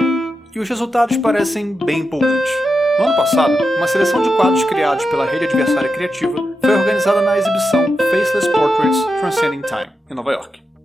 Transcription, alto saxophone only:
0.00 0.30 E4 loud
2.22 2.67 C5 loud
2.65 3.05 D5 loud
3.06 3.36 E5 loud
3.35 3.64 D5 loud
3.63 4.19 C5 loud
4.17 4.71 A4 loud
4.73 5.00 G4 medium
4.99 5.26 A#4 medium
5.27 6.32 C5 loud
6.63 7.06 C5 loud
7.05 7.44 D5 loud
7.45 7.71 E5 medium
7.73 7.85 D5 loud
7.99 8.51 C5 loud
8.54 9.09 A4 loud
9.08 9.36 G4 loud
9.36 9.49 A#4 medium
9.64 9.83 C5 loud

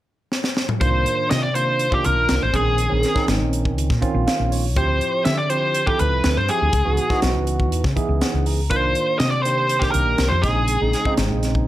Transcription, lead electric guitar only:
0.81 1.30 C5 medium
1.30 1.42 D#5 medium
1.43 1.55 D5 medium
1.55 1.94 C5 medium
1.93 2.05 G4 medium
2.06 2.43 A#4 medium
2.42 2.55 C5 medium
2.55 3.25 G#4 medium
4.77 5.23 C5 medium
5.25 5.38 E5 medium
5.38 5.50 D5 medium
5.50 5.88 C5 medium
5.86 5.99 G4 medium
6.00 6.38 B4 medium
6.37 6.49 C5 medium
6.49 7.19 G#4 medium
8.70 9.18 C5 medium
9.19 9.30 D#5 medium
9.30 9.42 D5 medium
9.43 9.82 C5 medium
9.79 9.91 G4 medium
9.92 10.31 A#4 medium
10.29 10.43 C5 medium
10.42 11.13 G#4 medium

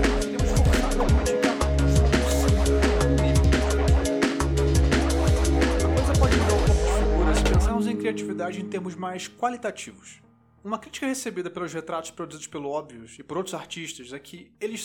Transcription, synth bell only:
0.04 0.08 G#4 medium
0.22 0.26 G#4 medium
0.39 0.46 B4 loud
0.57 0.63 D#5 medium
0.91 0.95 G#4 medium
1.09 1.13 G#4 medium
1.26 1.33 B4 loud
1.44 1.50 D#5 medium
1.79 1.83 G#4 medium
1.96 2.00 G#4 medium
2.13 2.20 B4 loud
2.31 2.38 D#5 medium
2.66 2.70 G#4 medium
2.83 2.87 G#4 medium
3.01 3.07 B4 loud
3.18 3.25 D#5 medium
3.53 3.57 G#4 medium
3.70 3.75 G#4 medium
3.88 3.95 B4 loud
4.05 4.12 D#5 medium
4.40 4.44 G#4 medium
4.58 4.62 G#4 medium
4.75 4.82 B4 loud
4.93 4.99 D#5 medium
5.27 5.31 G#4 medium
5.45 5.49 G#4 medium
5.62 5.69 B4 loud
5.80 5.87 D#5 medium
6.15 6.19 G#4 medium
6.32 6.36 G#4 medium
6.50 6.56 B4 loud
6.67 6.83 G#4 medium

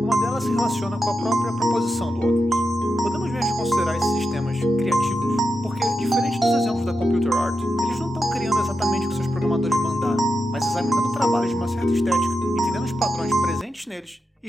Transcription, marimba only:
0.12 0.58 G#2 medium
0.42 0.55 A#3 medium
0.42 0.55 C4 medium
0.42 0.55 D#4 medium
0.42 0.55 G#4 medium
0.72 1.18 G#2 medium
1.02 1.08 D#4 medium
1.02 1.09 G#4 medium
1.18 1.29 A#3 medium
1.18 1.29 C4 medium
1.18 1.29 D#4 medium
1.18 1.29 F4 medium
1.32 1.78 A#2 medium
1.62 1.75 A#3 medium
1.62 1.75 D#4 medium
1.62 1.75 F4 medium
1.62 1.75 A#4 medium
1.92 2.38 F2 medium
2.22 2.35 A#3 medium
2.22 2.35 D#4 medium
2.22 2.35 F4 medium
2.22 2.35 A#4 loud
2.52 2.98 F2 medium
2.82 2.95 G#3 medium
2.82 2.95 C4 medium
2.82 2.95 F4 medium
2.82 2.95 G#4 medium
3.12 3.58 C3 medium
3.42 3.48 F4 medium
3.42 3.49 G#4 medium
3.59 3.69 G#3 medium
3.59 3.69 C4 medium
3.59 3.69 F4 medium
3.59 3.69 A#4 medium
3.72 4.18 F2 medium
4.02 4.15 G#3 medium
4.02 4.15 C4 medium
4.02 4.15 F4 medium
4.02 4.15 G#4 medium
4.32 4.78 C3 medium
4.62 4.75 G#3 medium
4.62 4.75 C4 medium
4.62 4.75 F4 medium
4.62 4.75 A#4 loud
4.92 5.38 G#2 medium
5.22 5.35 A#3 medium
5.22 5.35 C4 medium
5.22 5.35 D#4 medium
5.22 5.35 G#4 medium
5.52 5.98 G#2 medium
5.82 5.88 D#4 medium
5.82 5.89 G#4 medium
5.98 6.09 A#3 medium
5.98 6.09 C4 medium
5.98 6.09 D#4 medium
5.98 6.09 G4 medium
6.12 6.58 A#2 medium
6.42 6.55 A#3 medium
6.42 6.55 D#4 medium
6.42 6.55 F4 medium
6.42 6.55 A#4 medium
6.72 7.18 F2 medium
7.02 7.15 A#3 medium
7.02 7.15 D#4 medium
7.02 7.15 F4 medium
7.02 7.15 G4 loud
7.32 7.78 F2 medium
7.62 7.75 G#3 medium
7.62 7.75 C4 medium
7.62 7.75 F4 medium
7.62 7.75 G#4 medium
7.92 8.38 C3 medium
8.22 8.28 F4 medium
8.22 8.29 A#4 medium
8.38 8.49 G#3 medium
8.38 8.49 C4 medium
8.38 8.49 F4 medium
8.38 8.49 G4 medium
8.52 8.98 F2 medium
8.82 8.95 G#3 medium
8.82 8.95 C4 medium
8.82 8.95 F4 medium
8.82 8.95 G4 medium
9.12 9.58 C3 medium
9.42 9.55 G#3 loud
9.42 9.55 C4 medium
9.42 9.55 F4 medium
9.42 9.55 G#4 loud
9.72 10.18 G#2 medium
10.02 10.15 A#3 medium
10.02 10.15 C4 medium
10.02 10.15 D#4 medium
10.02 10.15 G#4 medium
10.32 10.78 G#2 medium
10.62 10.68 D#4 medium
10.62 10.69 G4 medium
10.78 10.89 A#3 medium
10.78 10.89 C4 medium
10.78 10.89 D#4 medium
10.78 10.89 G#4 medium
10.92 11.38 A#2 medium
11.22 11.35 A#3 medium
11.22 11.35 D#4 medium
11.22 11.35 F4 medium
11.22 11.35 A#4 medium
11.52 11.98 F2 medium
11.82 11.95 A#3 medium
11.82 11.95 D#4 medium
11.82 11.95 F4 medium
11.82 11.95 G4 loud
12.12 12.58 F2 medium
12.42 12.55 G#3 medium
12.42 12.55 C4 medium
12.42 12.55 F4 medium
12.42 12.55 G#4 medium
12.72 13.18 C3 medium
13.01 13.08 F4 medium
13.01 13.08 G#4 medium
13.18 13.29 G#3 medium
13.18 13.29 C4 medium
13.18 13.29 F4 medium
13.18 13.29 G#4 medium
13.32 13.61 F2 medium

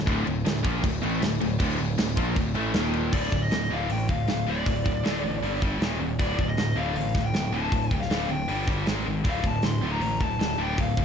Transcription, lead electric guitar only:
3.13 3.42 D5 medium
3.43 3.72 D#5 medium
3.73 3.90 F5 medium
3.91 4.08 G5 loud
4.09 4.49 F5 loud
4.49 5.59 D5 medium
6.19 6.48 D5 medium
6.49 6.78 D#5 medium
6.77 6.93 F5 medium
6.94 7.24 F5 loud
7.25 7.54 G5 medium
7.53 8.02 A5 loud
8.00 8.27 F5 medium
8.30 8.66 G5 medium
9.29 9.47 F5 loud
9.47 9.65 A5 loud
9.65 9.92 C6 loud
9.92 10.22 A#5 medium
10.22 10.61 A5 loud
10.62 10.80 G5 medium
10.81 11.05 F5 loud

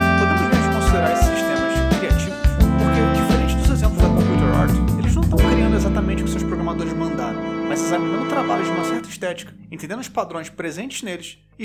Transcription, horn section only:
0.00 2.22 G3 medium
0.00 2.22 A3 medium
0.00 2.22 C4 medium
0.00 2.22 G4 medium
2.61 3.63 E3 medium
2.61 3.63 A3 medium
2.61 3.63 C4 medium
2.61 3.63 E4 medium
4.00 5.02 D3 medium
4.00 5.02 A3 medium
4.00 5.02 B3 medium
4.00 5.02 D4 medium
5.39 8.93 C3 medium
5.39 8.93 E3 medium
5.39 8.93 A3 medium
5.39 8.93 E4 medium

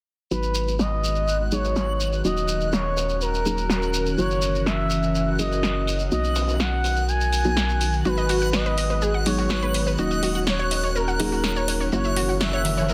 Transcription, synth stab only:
0.31 1.49 F#3 medium
0.31 1.49 G#3 medium
0.31 1.49 B3 medium
0.31 1.49 D#4 medium
0.31 1.49 F#4 medium
1.52 2.22 F#3 medium
1.52 2.22 G#3 medium
1.52 2.22 B3 medium
1.52 2.22 D#4 medium
1.52 2.22 G#4 medium
2.25 3.43 F#3 medium
2.25 3.43 A#3 medium
2.25 3.43 C#4 medium
2.25 3.43 D#4 medium
2.25 3.43 F#4 medium
3.46 4.15 F#3 medium
3.46 4.15 A#3 medium
3.46 4.15 C#4 medium
3.46 4.15 D#4 medium
3.46 4.15 G#4 medium
4.18 5.36 F#3 medium
4.18 5.36 A#3 medium
4.18 5.36 C#4 medium
4.18 5.36 E4 medium
4.18 5.36 F#4 medium
5.39 6.09 F#3 medium
5.39 6.09 A#3 medium
5.39 6.09 C#4 medium
5.39 6.09 E4 medium
5.39 6.09 G#4 medium
6.12 7.30 F#3 medium
6.12 7.30 A#3 medium
6.12 7.30 B3 medium
6.12 7.30 D#4 medium
6.12 7.30 F#4 medium
7.45 8.02 F#3 medium
7.45 8.02 A#3 medium
7.45 8.02 B3 medium
7.45 8.02 D#4 medium
7.45 8.02 F#4 medium
8.05 9.23 F#3 medium
8.05 9.23 G#3 medium
8.05 9.23 B3 medium
8.05 9.23 D#4 medium
8.05 9.23 F#4 medium
9.26 9.96 F#3 medium
9.26 9.96 G#3 medium
9.26 9.96 B3 medium
9.26 9.96 D#4 medium
9.26 9.96 G#4 medium
9.99 11.17 F#3 medium
9.99 11.17 A#3 medium
9.99 11.17 C#4 medium
9.99 11.17 D#4 medium
9.99 11.17 F#4 medium
11.20 11.89 F#3 medium
11.20 11.89 A#3 medium
11.20 11.89 C#4 medium
11.20 11.89 D#4 medium
11.20 11.89 G#4 medium
11.92 12.93 F#3 medium
11.92 12.93 A#3 medium
11.92 12.93 C#4 medium
11.92 12.93 E4 medium
11.92 12.93 F#4 medium

